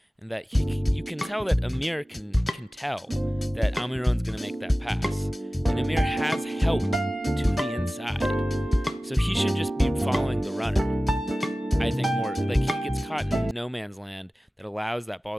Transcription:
0.53 G1 A#3 C4 D4, kick, closed hi-hat
0.58 F4 A4
0.85 kick, closed hi-hat
1.06 closed hi-hat
1.19 cross-stick, closed hi-hat
1.40 muted fingered electric bass stroke
1.49 A#1, kick, closed hi-hat
1.69 cross-stick, closed hi-hat
1.82 closed hi-hat
2.14 muted fingered electric bass stroke, closed hi-hat
2.34 A#1, kick, cross-stick, closed hi-hat
2.46 cross-stick, closed hi-hat
2.77 closed hi-hat
2.98 closed hi-hat
3.09 G1 A#3 C4 D4, closed hi-hat
3.14 F4 C5
3.41 closed hi-hat
3.62 kick, closed hi-hat
3.74 cross-stick, closed hi-hat
3.95 muted fingered electric bass stroke
4.04 A#1, kick, closed hi-hat
4.25 cross-stick, closed hi-hat
4.37 A#3 C4 D4 F4, closed hi-hat
4.41 A4
4.70 muted fingered electric bass stroke, kick, closed hi-hat
4.89 A#1, closed hi-hat
5.02 G1 G3 B3 D4 F4 G#4, cross-stick, closed hi-hat
5.12 A4
5.20 closed hi-hat
5.33 closed hi-hat
5.53 F1, closed hi-hat
5.65 G1 A#3 C4 D4 F4 A4, kick, closed hi-hat
5.84 closed hi-hat
5.96 G5, kick, closed hi-hat
6.16 A#3 C4 D4 F4 A4, muted fingered electric bass stroke, closed hi-hat
6.30 cross-stick, closed hi-hat
6.49 closed hi-hat
6.60 A1 A3 C4 D4 F4, kick, closed hi-hat
6.64 A#3 A4
6.80 G2, cross-stick, closed hi-hat
6.93 F5, closed hi-hat
7.24 D2 A#3 C4 D4 F4 A4, closed hi-hat
7.44 G2, kick, cross-stick, closed hi-hat
7.57 D5, muted fingered electric bass stroke, cross-stick, closed hi-hat
7.78 F2
7.87 closed hi-hat
8.08 F1, closed hi-hat
8.20 G1 A#3 C4 D4 F4 G4 C5, closed hi-hat
8.30 A4
8.51 closed hi-hat
8.71 muted fingered electric bass stroke, kick, closed hi-hat
8.84 cross-stick, closed hi-hat
9.04 closed hi-hat
9.14 A1, kick, closed hi-hat
9.19 D6
9.34 G2 A#3 C4 D4 F4 A#5, closed hi-hat
9.39 G4
9.48 G5, closed hi-hat
9.80 D2 A#3 C4 D4 F4, kick, closed hi-hat
9.84 A#4
9.99 G2 F5, cross-stick, closed hi-hat
10.11 G1 G3 B3 D4 F4 A4 D5, cross-stick, closed hi-hat
10.43 open hi-hat
10.63 G1, closed hi-hat
10.76 C2 G3 A#3 D4 E4 A4, kick, closed hi-hat
11.07 A5, kick, closed hi-hat
11.28 G3 A#3 D4 E4 A4, muted fingered electric bass stroke, closed hi-hat
11.40 cross-stick, closed hi-hat
11.71 D2 G3 A#3 D4 E4, kick, closed hi-hat
11.75 A#4
11.91 C3, closed hi-hat
12.04 G5, closed hi-hat
12.24 closed hi-hat
12.35 G2 G3 A#3 D4, closed hi-hat
12.39 E4 G4
12.54 C3, kick, closed hi-hat
12.67 G5, muted fingered electric bass stroke, cross-stick, closed hi-hat
12.89 C2
12.98 closed hi-hat
13.18 G1, closed hi-hat
13.31 A1 G3 A3 C4 E4 E5, closed hi-hat
13.35 A4

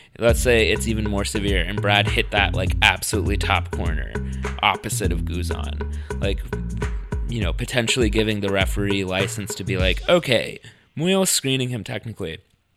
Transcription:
0.29 D2, kick, shaker
0.59 shaker
0.76 C2, cross-stick, shaker
0.89 shaker
1.06 cross-stick
1.18 shaker
1.35 A1, cross-stick, shaker
1.48 kick, shaker
1.77 A2, cross-stick, shaker
1.95 shaker
2.07 kick, cross-stick, clap, shaker
2.37 F2, kick, cross-stick, shaker
2.54 mid tom, shaker
2.67 kick, shaker
2.96 shaker
3.13 F2, cross-stick, shaker
3.26 kick, shaker
3.43 cross-stick
3.55 shaker
3.73 D2, cross-stick, shaker
3.85 kick, shaker
4.15 C2, cross-stick, shaker
4.33 shaker
4.45 cross-stick, clap, shaker
4.74 cross-stick, shaker
4.92 mid tom, shaker
5.04 E2, kick, shaker
5.34 shaker
5.51 D2, cross-stick, shaker
5.64 shaker
5.81 cross-stick
5.93 shaker
6.10 C2, cross-stick, shaker
6.23 kick, shaker
6.53 A#1, cross-stick, shaker
6.70 shaker
6.82 kick, cross-stick, clap, shaker
7.12 kick, cross-stick, shaker
7.29 mid tom, shaker
7.42 kick, shaker
7.71 shaker
7.88 cross-stick, shaker
8.01 kick, shaker
8.18 cross-stick
8.31 shaker
8.48 cross-stick, shaker
8.61 kick, shaker
8.78 mid tom
8.90 cross-stick, shaker
9.08 shaker
9.20 cross-stick, clap, mid tom, shaker
9.50 cross-stick, shaker
9.67 mid tom, shaker
9.79 kick, crash

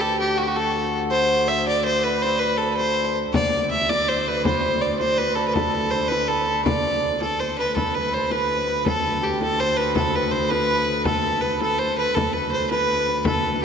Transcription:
Already playing: D2 G4 B4 D5
0.01 A4
0.20 G4
0.38 F#4
0.43 F#4 G4
0.48 F#4
0.56 A4
1.11 C5
1.48 E5
1.67 D5
1.85 C5
2.04 B4
2.22 C5
2.39 B4
2.44 B4
2.58 A4
2.62 A4
2.77 C5
3.04 C5
3.33 D2 D5, frame drum
3.53 frame drum
3.71 E5
3.89 D5, frame drum
4.08 C5
4.28 B4
4.45 C5, frame drum
4.62 C5, frame drum
4.81 D5
4.99 C5, frame drum
5.17 B4
5.35 A4
5.48 B4
5.53 A4, frame drum
5.74 B4, frame drum
5.91 C5
6.08 B4, frame drum
6.28 A4
6.47 C5
6.65 D5, frame drum
6.85 frame drum
7.21 A4, frame drum
7.40 C5
7.59 B4
7.76 D2 A4, frame drum
7.95 B4
8.12 C5, frame drum
8.30 B4, frame drum
8.68 B4
8.86 A4, frame drum
9.21 G4
9.40 A4, frame drum
9.58 C5
9.76 B4
9.95 A4, frame drum
10.13 B4
10.31 C5, frame drum
10.48 B4, frame drum
11.05 A4, frame drum
11.24 A4
11.42 B4
11.60 A4, frame drum
11.79 C5, frame drum
11.98 B4
12.15 D2 A4, frame drum
12.33 B4
12.52 C5, frame drum
12.71 B4, frame drum
13.09 B4
13.25 A4, frame drum
13.44 A4

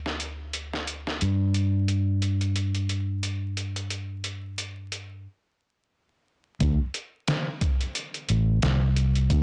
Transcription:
Already playing: D2
0.06 snare
0.20 closed hi-hat
0.53 closed hi-hat
0.74 snare
0.87 closed hi-hat
1.07 snare
1.21 G2, closed hi-hat
1.54 closed hi-hat
1.88 closed hi-hat
2.22 closed hi-hat
2.41 closed hi-hat
2.56 closed hi-hat
2.75 closed hi-hat
2.89 closed hi-hat
3.23 closed hi-hat
3.57 closed hi-hat
3.76 closed hi-hat
3.90 closed hi-hat
4.24 closed hi-hat
4.58 closed hi-hat
4.92 closed hi-hat
6.60 D2, kick, closed hi-hat
6.94 closed hi-hat
7.28 snare, closed hi-hat
7.61 kick, closed hi-hat
7.81 closed hi-hat
7.95 closed hi-hat
8.14 closed hi-hat
8.29 A1, closed hi-hat
8.62 C2, snare, closed hi-hat
8.96 closed hi-hat
9.16 closed hi-hat
9.30 D2, kick, closed hi-hat

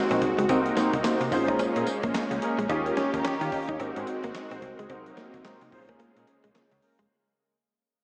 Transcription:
Already playing: G#3 C4 D#4 F#4 A#4
0.11 A#1 C4, closed hi-hat
0.22 C2, muted clean electric guitar stroke, kick, closed hi-hat
0.38 C#2 G#3, closed hi-hat
0.49 C2 C3 A#3 C4 D#4 F#4 A#4 C5, kick, closed hi-hat, tambourine
0.66 closed hi-hat
0.77 A#3 C4 D#4 A#4 C5, snare, closed hi-hat, tambourine
0.94 C2, muted clean electric guitar stroke, kick, closed hi-hat
1.04 C3 A#3 C4 D#4 A#4 C5, snare, clap, closed hi-hat, tambourine
1.21 C3, muted clean electric guitar stroke, closed hi-hat
1.31 A#1 G#3 C#4 F4 G#4 C5, kick, open hi-hat, tambourine
1.48 A#3 C#4 D#4 G#4 A#4, kick, closed hi-hat
1.59 C#4, closed hi-hat, tambourine
1.76 A#2 A#3 C#4 G#4 A#4, closed hi-hat
1.87 muted clean electric guitar stroke, closed hi-hat, tambourine
2.03 A#1 A#3, kick, closed hi-hat
2.14 C#2 A#3, snare, clap, closed hi-hat, tambourine
2.31 C#2, muted clean electric guitar stroke, closed hi-hat
2.42 A#3 C#4 G#4 A#4, closed hi-hat
2.58 A#1 G#3, closed hi-hat
2.69 D#2 D#3 C#4 D#4 F4 G4 A#4 C#5, kick, closed hi-hat
2.86 closed hi-hat
2.97 C#4 D#4 G4 C#5, snare, closed hi-hat
3.14 D#2 A#5, muted clean electric guitar stroke, kick, closed hi-hat
3.24 C#4 D#4 G4 C#5 G5, snare, clap, closed hi-hat
3.41 D#3 F5, muted clean electric guitar stroke, closed hi-hat
3.52 D#5, kick, open hi-hat
3.68 D#2 C#4 D#4 G4 C#5, kick, closed hi-hat
3.78 G#1 G#3 C4 D#4 F#4 A#4, closed hi-hat
3.96 G#2 C4 F#4 G#4 C5, muted clean electric guitar stroke, closed hi-hat
4.07 closed hi-hat
4.24 G#1 A#3, closed hi-hat
4.35 D#5, snare, clap, closed hi-hat
4.51 A#1 C4 C5, closed hi-hat
4.62 C2 A#4, muted clean electric guitar stroke, kick, closed hi-hat
4.79 C#2 G#3 G#4, closed hi-hat
4.89 C2 C3 F#3 A#3 C4 D#4 F#4 A#4 C5, kick, closed hi-hat
5.06 closed hi-hat
5.17 A#3 C4 D#4 A#4 C5, snare, closed hi-hat
5.34 C2, muted clean electric guitar stroke, kick, closed hi-hat
5.45 C3 G#3 C4 D#4 A#4 C5, snare, clap, closed hi-hat
5.61 C3, muted clean electric guitar stroke, closed hi-hat
5.71 A#1 C#3 G#3 C4 F4 G#4 C5, kick, open hi-hat
5.78 C#4
5.89 A#3 C#4 G#4 A#4, kick, closed hi-hat
6.00 A#3, closed hi-hat
6.16 A#2 A#3 C#4 G#4 A#4, closed hi-hat
6.27 muted clean electric guitar stroke, closed hi-hat
6.44 A#1 G#3, closed hi-hat
6.55 A#3, snare, clap, closed hi-hat
6.71 C#2, muted clean electric guitar stroke, closed hi-hat
6.82 A#3 C#4 G#4 A#4, open hi-hat
6.99 F1 G#3, closed hi-hat

